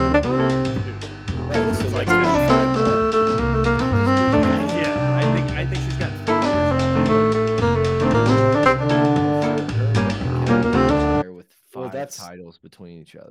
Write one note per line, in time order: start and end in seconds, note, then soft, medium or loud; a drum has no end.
0.00 0.21 D2 medium
0.00 0.11 C3 medium
0.00 0.10 B3 medium
0.00 0.13 C4 medium
0.00 0.10 E4 medium
0.11 0.16 D3 medium
0.11 0.18 D4 medium
0.22 0.62 C2 medium
0.22 0.72 C3 medium
0.22 0.73 C4 medium
0.22 kick soft
0.22 ride medium
0.38 0.48 A#3 soft
0.38 0.49 E4 medium
0.38 0.49 A4 medium
0.49 hi-hat pedal soft
0.49 ride medium
0.65 0.75 A#1 medium
0.65 ride medium
0.76 1.26 G1 medium
0.76 kick soft
1.01 hi-hat pedal medium
1.01 ride soft
1.28 1.67 E1 medium
1.28 kick soft
1.28 ride soft
1.54 1.81 A#3 medium
1.54 1.81 E4 medium
1.54 1.81 A4 medium
1.54 hi-hat pedal soft
1.54 ride medium
1.70 1.80 F#1 medium
1.80 2.31 G1 medium
1.80 kick soft
1.80 ride medium
1.96 ride soft
2.06 2.33 F3 medium
2.06 2.34 B3 medium
2.06 2.34 D4 medium
2.06 2.26 F4 medium
2.06 hi-hat pedal soft
2.22 2.36 E4 medium
2.22 snare medium
2.33 2.83 C2 medium
2.33 2.49 D4 medium
2.33 kick medium
2.33 crash medium
2.48 2.59 A#3 medium
2.48 2.77 C4 medium
2.48 2.59 E4 medium
2.48 2.59 A4 medium
2.48 snare medium
2.48 ride medium
2.59 hi-hat pedal soft
2.74 3.12 A3 medium
2.74 snare soft
2.74 ride soft
2.85 3.19 G1 medium
2.85 kick soft
2.85 snare soft
2.85 ride medium
3.01 kick medium
3.12 3.41 A3 medium
3.12 hi-hat pedal medium
3.12 ride medium
3.21 3.29 A1 medium
3.27 3.38 A#1 medium
3.27 snare soft
3.27 ride soft
3.38 3.77 C2 medium
3.38 3.55 A#3 medium
3.38 kick soft
3.38 ride soft
3.54 3.65 A3 medium
3.64 3.82 A#3 medium
3.64 hi-hat pedal medium
3.64 ride medium
3.79 3.90 B1 medium
3.79 3.94 C4 medium
3.79 ride medium
3.90 4.23 G2 medium
3.90 4.08 A#3 medium
3.90 kick soft
4.07 4.35 C4 medium
4.17 hi-hat pedal soft
4.17 ride medium
4.26 4.34 A2 medium
4.32 4.43 E2 medium
4.32 4.68 D#3 medium
4.32 4.68 A3 medium
4.32 4.45 D4 medium
4.32 4.68 D4 medium
4.32 ride soft
4.43 4.82 F2 medium
4.43 4.57 C4 medium
4.43 kick soft
4.43 ride medium
4.58 5.59 D4 medium
4.69 hi-hat pedal soft
4.69 ride medium
4.84 muted upright bass stroke soft
4.84 ride medium
4.96 5.46 C2 medium
4.96 kick soft
5.22 5.36 D#3 medium
5.22 5.36 A3 medium
5.22 5.36 D4 medium
5.22 hi-hat pedal soft
5.22 ride medium
5.37 ride soft
5.48 5.98 C2 medium
5.48 kick soft
5.48 ride medium
5.75 hi-hat pedal soft
5.75 ride medium
5.90 ride soft
6.01 6.51 G1 medium
6.01 kick soft
6.01 ride medium
6.27 6.41 A#3 medium
6.27 6.41 E4 medium
6.27 6.46 E4 medium
6.27 6.42 A4 medium
6.27 hi-hat pedal medium
6.27 ride soft
6.42 6.73 D4 medium
6.42 snare medium
6.42 ride medium
6.53 7.03 F1 medium
6.72 7.07 C4 medium
6.79 hi-hat pedal medium
6.79 ride medium
6.95 7.30 D#3 medium
6.95 7.30 A3 medium
6.95 7.31 D4 medium
7.06 7.56 A1 medium
7.06 7.32 A3 medium
7.06 kick soft
7.06 ride medium
7.32 7.58 A3 medium
7.32 hi-hat pedal soft
7.32 ride medium
7.47 ride soft
7.58 8.08 F1 medium
7.58 7.77 A#3 medium
7.58 kick soft
7.58 ride medium
7.76 8.05 A3 medium
7.84 hi-hat pedal soft
7.84 ride medium
8.00 8.35 D#3 medium
8.00 8.36 A3 medium
8.00 8.36 D4 medium
8.00 ride soft
8.04 8.13 C4 medium
8.11 8.50 A1 medium
8.11 8.31 A#2 medium
8.11 8.31 A#3 medium
8.11 kick soft
8.11 ride medium
8.26 8.57 C3 medium
8.26 8.57 C4 medium
8.26 snare medium
8.26 ride medium
8.37 hi-hat pedal soft
8.52 8.65 D3 medium
8.52 8.65 D4 medium
8.52 muted upright bass stroke soft
8.52 ride soft
8.63 9.13 C2 medium
8.63 8.73 C3 medium
8.63 8.72 C4 medium
8.63 kick soft
8.63 ride medium
8.80 9.66 D3 medium
8.80 9.65 D4 medium
8.89 9.03 A#3 medium
8.89 9.04 E4 medium
8.89 9.04 A4 medium
8.89 hi-hat pedal medium
8.89 ride medium
9.05 ride soft
9.16 9.66 G1 medium
9.16 kick soft
9.16 ride medium
9.42 9.56 A#3 medium
9.42 9.57 E4 soft
9.42 9.57 A4 medium
9.42 hi-hat pedal soft
9.42 ride medium
9.58 ride soft
9.68 9.93 A1 medium
9.68 kick soft
9.68 ride medium
9.95 10.19 G1 medium
9.95 10.09 G3 medium
9.95 10.10 A#3 medium
9.95 10.10 C#4 medium
9.95 hi-hat pedal medium
9.95 ride medium
10.10 ride medium
10.21 10.60 E1 medium
10.21 kick soft
10.46 10.62 A#2 medium
10.46 10.61 G3 medium
10.46 10.62 A#3 medium
10.46 10.63 A#3 medium
10.46 10.62 C#4 medium
10.46 hi-hat pedal soft
10.46 ride medium
10.62 10.72 D#2 medium
10.62 10.75 A#2 medium
10.62 10.77 A#3 medium
10.62 ride soft
10.73 11.12 D2 medium
10.73 10.90 C3 medium
10.73 10.87 D3 medium
10.73 10.87 A3 medium
10.73 10.88 C4 medium
10.73 10.92 C4 medium
10.73 10.88 F4 medium
10.73 kick soft
10.73 ride medium
10.88 11.23 D3 medium
10.88 11.23 D4 medium
10.88 kick medium
10.88 ride medium
10.99 hi-hat pedal medium
11.15 11.23 A2 medium